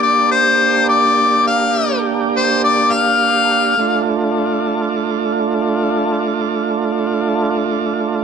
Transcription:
Already playing: tonewheel organ A#3 D4 G4
0.02 harmonica D5
0.31 harmonica C5
0.89 harmonica D5
1.47 harmonica F5
2.37 harmonica C5
2.65 harmonica D5
2.93 harmonica F5
3.77 tonewheel organ A3 D4 F4

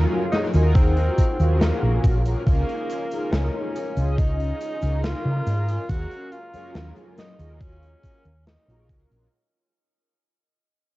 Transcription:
Already playing: analog polysynth F#3 C#4 F4 G#4 A#4
0.32 tenor saxophone D#4, snare, closed hi-hat, cabasa
0.53 fingered electric bass D#2, analog polysynth D#4 F4 F#4 G#4 A#4, closed hi-hat, cabasa
0.75 tenor saxophone C4, kick, closed hi-hat, cabasa
0.97 closed hi-hat
1.18 kick, closed hi-hat, cabasa
1.39 fingered electric bass D#2, analog polysynth C#4 F4 F#4 G#4 A#4, closed hi-hat, cabasa
1.61 tenor saxophone A#3, snare, closed hi-hat, cabasa
1.82 fingered electric bass A#1
2.04 fingered electric bass A#1, kick, closed hi-hat, cabasa
2.25 analog polysynth C#4 F4 F#4 G#4 A#4, closed hi-hat, cabasa
2.46 fingered electric bass C#2, tenor saxophone A#3, analog polysynth C#4 D#4 F4 G#4 A#4, kick, closed hi-hat, cabasa
2.69 closed hi-hat
2.90 closed hi-hat, cabasa
3.11 analog polysynth C#4 D#4 F4 G#4 A#4, closed hi-hat, cabasa
3.32 fingered electric bass C#2, tenor saxophone C#4, snare, closed hi-hat, cabasa
3.76 closed hi-hat, cabasa
3.96 fingered electric bass C#2, analog polysynth C#4 D#4 F4 G#4 D#5, closed hi-hat, cabasa
4.18 tenor saxophone D#4, kick, closed hi-hat, cabasa
4.40 closed hi-hat
4.61 closed hi-hat, cabasa
4.81 fingered electric bass C#2, analog polysynth C#4 D#4 F4 G#4 A#4, closed hi-hat, cabasa
5.04 tenor saxophone F4, snare, closed hi-hat, cabasa
5.25 fingered electric bass C#3
5.47 fingered electric bass G#2, closed hi-hat, cabasa
5.69 closed hi-hat, cabasa
5.89 fingered electric bass D#2, analog polysynth C#4 F#4 G#4 A#4, tenor saxophone F#4, kick, closed hi-hat, cabasa
6.11 closed hi-hat
6.32 tenor saxophone F4, closed hi-hat, cabasa
6.53 analog polysynth F#3 C#4 F4 G#4 A#4, muted fingered electric bass stroke, closed hi-hat, cabasa
6.75 fingered electric bass D#2, snare, closed hi-hat, cabasa
6.96 closed hi-hat
7.18 tenor saxophone D#4, snare, closed hi-hat, cabasa
7.39 fingered electric bass D#2, analog polysynth C#4 F4 F#4 G#4 A#4, closed hi-hat, cabasa
7.61 tenor saxophone C#4, kick, closed hi-hat, cabasa
7.83 closed hi-hat
8.03 analog polysynth C#4 F4 F#4 G#4 A#4, kick, closed hi-hat, cabasa
8.25 fingered electric bass D#2, closed hi-hat, cabasa
8.46 tenor saxophone D#4, snare, closed hi-hat, cabasa
8.67 fingered electric bass A#1, analog polysynth C#4 F4 F#4 G#4 A#4, closed hi-hat
8.89 fingered electric bass C#2, kick, closed hi-hat, cabasa
9.11 fingered electric bass A#1, closed hi-hat, cabasa

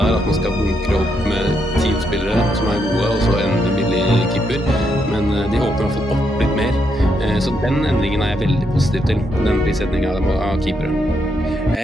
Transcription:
Already playing: analog synth pad F#3 A#3, french horn section A#3 F#4, violin section A#4
0.00 detuned saw bass D#1, double bass section D#2, cello section D#2, analog synth bass D#2, viola section F#3 F#4, analog synth pad A#4 D#5, violin section D#5 D#6, taiko
0.30 double bass section D#2, cello section D#2, analog synth bass D#3, viola section F#3 A#3, taiko low-mid
0.59 analog synth bass D#2
0.88 cello section D#2, analog synth bass D#2, double bass section D#2, viola section F#3 F#4, taiko
1.17 analog synth bass D#2, violin section F#6, taiko low-mid
1.46 cello section D#2, double bass section D#2, analog synth bass D#3, viola section F#3 D#4
1.75 analog synth bass D#2, cello section D#2, double bass section D#2, viola section F#3 F#4, taiko
2.05 double bass section D#2, analog synth bass D#2, cello section D#2, viola section F#3 A#3
2.33 detuned saw bass A#1, double bass section A#1, analog synth bass A#2, cello section A#2, analog synth pad F3 A#3 D5, viola section F3 D4, french horn section A#3 D4, violin section A#4 D5 G6, taiko
2.63 double bass section A#1, cello section A#2, viola section F3, analog synth bass A#3, taiko low-mid
2.93 analog synth bass A#2
3.21 double bass section A#1, analog synth bass A#2, cello section A#2, viola section F3 D4, taiko
3.50 analog synth bass A#2, violin section F6, taiko low-mid
3.80 double bass section A#1, cello section A#2, viola section F3 A#3, analog synth bass A#3
4.08 double bass section A#1, analog synth bass A#2, cello section A#2, viola section F3 D4, taiko
4.37 double bass section A#1, analog synth bass A#2, cello section A#2, viola section F3
4.66 analog synth bass C#2, detuned saw bass C#2, double bass section C#2, analog synth pad C#3 C#4 G#4 C#5, cello section C#3, french horn section G#3 C#4, viola section C#4 E4, violin section G#4 C#5 E6, taiko
4.95 double bass section C#2, analog synth bass C#3, cello section C#3, viola section G#3 C#4, taiko low-mid
5.11 violin section B5
5.24 analog synth bass C#2, violin section C#6
5.54 analog synth bass C#2, double bass section C#2, cello section C#3, viola section C#4 E4, taiko
5.83 analog synth bass C#2, violin section C#6, taiko low-mid
6.11 double bass section C#2, analog synth bass C#3, cello section C#3, viola section C#4, violin section B5
6.41 analog synth bass C#2, double bass section C#2, cello section C#3, viola section C#4 E4, taiko
6.70 analog synth bass C#2, double bass section C#2, cello section C#3, viola section G#3 C#4
6.99 detuned saw bass F#1, double bass section F#1, analog synth bass F#2, cello section F#2, french horn section F#3, viola section C#4 F#4, analog synth pad F#4, violin section A#4 A#5, taiko
7.28 double bass section F#1, cello section F#2, analog synth bass F#3, viola section A#3 C#4, taiko low-mid
7.57 analog synth bass F#2, cello section C#3
7.87 double bass section F#1, analog synth bass F#2, viola section C#4 F#4, taiko
8.03 cello section G#2
8.16 analog synth bass F#2, cello section A#2, taiko low-mid
8.45 double bass section F#1, analog synth bass F#3, viola section C#4, taiko mid
8.74 double bass section F#1, analog synth bass F#2, cello section A#2, viola section C#4 F#4, taiko mid
9.03 double bass section F#1, analog synth bass F#2, viola section A#3 C#4, taiko low
9.32 detuned saw bass D#1, double bass section D#2, analog synth bass D#2, analog synth pad F#3 A#3 A#4 D#5, french horn section A#3, cello section F#4, viola section A#4, violin section D#5 F#5, taiko, sub drop
9.62 double bass section D#2, analog synth bass D#3, violin section F#4, viola section A#4, taiko low-mid
9.77 french horn section E3, cello section C#4
9.92 analog synth bass D#2, french horn section F#3, cello section D#4
10.21 double bass section D#2, analog synth bass D#2, viola section A#4, violin section D#5, taiko
10.50 analog synth bass D#2, french horn section F#3, cello section D#4, taiko low-mid
10.79 double bass section D#2, analog synth bass D#3, violin section A#4, viola section A#4
11.08 analog synth bass D#2, double bass section D#2, viola section A#4, violin section D#5, taiko
11.36 analog synth bass D#2, double bass section D#2, violin section F#4, viola section A#4
11.66 detuned saw bass A#1, double bass section A#1, analog synth bass A#2, analog synth pad F3 F5, french horn section F3, cello section D4, viola section A#4, violin section F5, taiko

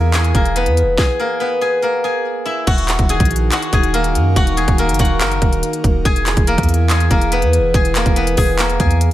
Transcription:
Already playing: 808-style bass E2, analog synth pad E3 E4 G#4, guzheng A#3 F#4 G#4 A#4 G#5
0.14 guzheng G#4 G#5, clap, closed hi-hat
0.24 closed hi-hat
0.35 808-style bass E1, guzheng A#3 A#4, kick, closed hi-hat
0.45 closed hi-hat
0.56 guzheng B3 B4, closed hi-hat
0.66 808-style bass E2, closed hi-hat
0.77 closed hi-hat
0.82 808-style bass E1
0.98 guzheng G#4 G#5, kick, snare
1.20 guzheng A#3 A#4
1.40 guzheng B3 B4
1.61 guzheng G#4 G#5
1.82 guzheng A#3 A#4
2.04 guzheng G#4 G#5
2.46 guzheng E4 E5
2.67 808-style bass D#1, analog synth pad D#3 D#4 F#4 A#4, guzheng F#4 F#5, kick, closed hi-hat, crash
2.78 closed hi-hat
2.88 clap, closed hi-hat
2.99 808-style bass D#1, kick, closed hi-hat
3.09 guzheng G#4 G#5, closed hi-hat
3.20 808-style bass A#1, kick, closed hi-hat
3.25 closed hi-hat
3.31 closed hi-hat
3.36 closed hi-hat
3.52 guzheng F#4 F#5, clap, closed hi-hat
3.62 closed hi-hat
3.73 808-style bass D#1, guzheng G#4 G#5, kick, closed hi-hat
3.83 closed hi-hat
3.94 guzheng A#3 A#4, closed hi-hat
4.04 closed hi-hat
4.15 808-style bass F#2, closed hi-hat
4.36 808-style bass D#1, guzheng F#4 F#5, kick, closed hi-hat
4.47 closed hi-hat
4.57 guzheng G#4 G#5, closed hi-hat
4.68 808-style bass D#1, kick, closed hi-hat
4.78 guzheng A#3 A#4, closed hi-hat
4.89 808-style bass F#1, closed hi-hat
4.94 closed hi-hat
4.99 808-style bass D#1, guzheng F#4 F#5, kick, closed hi-hat, open hi-hat
5.05 closed hi-hat
5.20 808-style bass F#1, guzheng A#3 A#4, clap, closed hi-hat
5.31 closed hi-hat
5.42 808-style bass D#1, kick, closed hi-hat
5.53 closed hi-hat
5.63 closed hi-hat
5.73 closed hi-hat
5.84 808-style bass D#1, kick, closed hi-hat
6.05 808-style bass E1, analog synth pad E3 E4 G#4, guzheng G#4 G#5, kick, closed hi-hat
6.16 closed hi-hat
6.26 clap, closed hi-hat
6.37 808-style bass E1, kick, closed hi-hat
6.47 guzheng A#3 A#4, closed hi-hat
6.58 808-style bass E2, kick, closed hi-hat
6.63 closed hi-hat
6.69 closed hi-hat
6.74 closed hi-hat
6.90 guzheng G#4 G#5, clap, closed hi-hat
7.00 closed hi-hat
7.11 808-style bass E1, guzheng A#3 A#4, kick, closed hi-hat
7.21 closed hi-hat
7.32 guzheng B3 B4, closed hi-hat
7.42 808-style bass E2, closed hi-hat
7.53 closed hi-hat
7.58 808-style bass E1
7.74 808-style bass E1, guzheng G#4 G#5, kick, closed hi-hat
7.85 closed hi-hat
7.95 guzheng A#3 A#4, clap, closed hi-hat
8.06 808-style bass E1, kick, closed hi-hat
8.16 guzheng B3 B4, closed hi-hat
8.27 closed hi-hat
8.37 808-style bass E1, guzheng G#4 G#5, kick, open hi-hat
8.58 guzheng A#3 A#4, clap, closed hi-hat
8.69 closed hi-hat
8.80 808-style bass E2, guzheng G#4 G#5, kick, closed hi-hat
8.91 closed hi-hat
9.01 closed hi-hat

